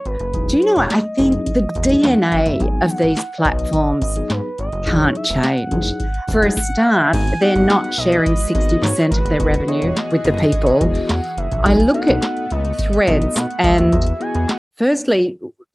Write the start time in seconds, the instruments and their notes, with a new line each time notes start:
0.05 analog synth bass G#1, analog synth lead B4, closed hi-hat
0.19 analog synth bass F#1, closed hi-hat
0.33 analog synth bass E1, tine electric piano F#3 D#4 E4 G#4, kick, closed hi-hat
0.62 analog synth lead C#5, closed hi-hat
0.76 analog synth bass E1, closed hi-hat
0.90 analog synth lead D#5, snare, clap, closed hi-hat
1.18 analog synth bass F#1, tine electric piano F#3 D#4 E4 G#4, kick, closed hi-hat
1.32 closed hi-hat
1.46 kick, closed hi-hat
1.75 analog synth bass E1, kick, closed hi-hat
1.89 tine electric piano F#3 D#4 E4 G#4, closed hi-hat
2.03 analog synth bass E2, analog synth lead F#5, snare, clap, closed hi-hat
2.32 analog synth bass F#1, analog synth lead E5, kick, closed hi-hat
2.46 analog synth bass F#1, closed hi-hat
2.60 analog synth bass G#1, tine electric piano F#3 B3 D#4 G#4, analog synth lead G#5, kick, closed hi-hat
2.88 analog synth lead F#5, closed hi-hat
3.02 analog synth bass G#1, closed hi-hat
3.17 snare, clap, closed hi-hat
3.38 analog synth lead D5
3.45 analog synth bass B1, tine electric piano F#3 B3 D#4 B4, analog synth lead D#5, kick, closed hi-hat
3.59 closed hi-hat
3.73 kick, closed hi-hat
4.02 analog synth bass G#1, analog synth lead D#5, kick, closed hi-hat
4.16 tine electric piano F#3 B3 D#4 G#4, closed hi-hat
4.30 analog synth bass G#2, analog synth lead B4, snare, clap, closed hi-hat
4.58 analog synth bass G#1, analog synth lead D#5, closed hi-hat
4.72 analog synth bass F#1, closed hi-hat
4.86 analog synth bass E1, tine electric piano F#3 D#4 E4 G#4, kick, closed hi-hat
5.01 analog synth lead C#5
5.15 analog synth lead E5, closed hi-hat
5.29 analog synth bass E1, closed hi-hat
5.43 analog synth lead F#5, snare, clap, closed hi-hat
5.58 closed hi-hat
5.71 analog synth bass F#1, tine electric piano F#3 D#4 E4 G#4, kick, closed hi-hat
5.85 closed hi-hat
6.00 kick, closed hi-hat
6.14 closed hi-hat
6.28 analog synth bass E1, kick, closed hi-hat
6.42 tine electric piano F#3 D#4 E4 G#4, closed hi-hat
6.57 analog synth lead F#5, kick, snare
6.85 analog synth lead E5
7.13 analog synth bass G#1, analog synth pad G#3 F#4 B4, tine electric piano B3 D#4 F#4 G#4 D#5, analog synth lead G#5, kick, closed hi-hat, crash
7.27 closed hi-hat
7.41 tine electric piano B3 D#4 F#4 G#4 D#5, analog synth lead F#5, closed hi-hat
7.56 analog synth bass G#1, closed hi-hat
7.70 snare, clap, closed hi-hat
7.84 closed hi-hat
7.98 analog synth bass B1, analog synth lead D#5, closed hi-hat
8.12 closed hi-hat
8.26 kick, closed hi-hat
8.40 closed hi-hat
8.54 analog synth bass G#1, tine electric piano B3 D#4 F#4 G#4 D#5, analog synth lead D#5, kick, closed hi-hat
8.69 closed hi-hat
8.82 analog synth bass G#2, analog synth lead C#5, snare, clap, closed hi-hat
8.98 closed hi-hat
9.11 analog synth bass G#1, analog synth lead B4, kick, closed hi-hat
9.25 analog synth bass F#1, closed hi-hat
9.39 analog synth bass E1, analog synth pad E3 G#4, tine electric piano B3 E4 F#4 G#4 D#5, kick, closed hi-hat
9.54 closed hi-hat
9.68 tine electric piano B3 E4 F#4 G#4 D#5, analog synth lead C#5, closed hi-hat
9.82 analog synth bass E1, closed hi-hat
9.96 analog synth lead D#5, snare, clap, closed hi-hat
10.11 closed hi-hat
10.24 analog synth bass F#1, closed hi-hat
10.38 closed hi-hat
10.52 kick, closed hi-hat
10.66 closed hi-hat
10.81 analog synth bass E1, tine electric piano B3 E4 F#4 G#4 D#5, kick, closed hi-hat
10.95 closed hi-hat
11.09 analog synth bass E2, analog synth lead F#5, snare, clap, closed hi-hat
11.24 closed hi-hat
11.37 analog synth bass F#1, analog synth lead E5, closed hi-hat
11.51 analog synth bass A#1, kick, closed hi-hat
11.65 analog synth bass B1, analog synth pad A3 B3, tine electric piano B3 D#4 F#4 A4 D#5, analog synth lead G#5, kick, closed hi-hat
11.80 closed hi-hat
11.94 tine electric piano B3 D#4 F#4 A4 D#5, analog synth lead F#5, closed hi-hat
12.08 analog synth bass B1, closed hi-hat
12.22 snare, clap, closed hi-hat
12.37 closed hi-hat
12.50 analog synth bass C#2, analog synth lead D#5, closed hi-hat
12.65 closed hi-hat
12.79 kick, closed hi-hat
12.93 closed hi-hat
13.07 analog synth bass B1, tine electric piano B3 D#4 F#4 A4 D#5, analog synth lead D#5, kick, closed hi-hat
13.22 closed hi-hat
13.36 analog synth bass B2, analog synth lead F#5, snare, clap, closed hi-hat
13.51 closed hi-hat
13.64 analog synth bass C#2, analog synth lead E5, kick, closed hi-hat
13.78 analog synth bass D#2, closed hi-hat
13.92 analog synth bass E2, analog synth pad E3 F#4 G#4, tine electric piano B3 E4 F#4 G#4 D#5, kick, closed hi-hat
14.06 closed hi-hat
14.20 tine electric piano B3 E4 F#4 G#4 D#5, analog synth lead G#5, closed hi-hat
14.35 analog synth bass E2, closed hi-hat
14.49 analog synth lead F#5, snare, clap, closed hi-hat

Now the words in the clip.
Do you know what? I think the DNA of these platforms can't change. For a start, they're not sharing 60% of their revenue with the people. I look at threads and firstly,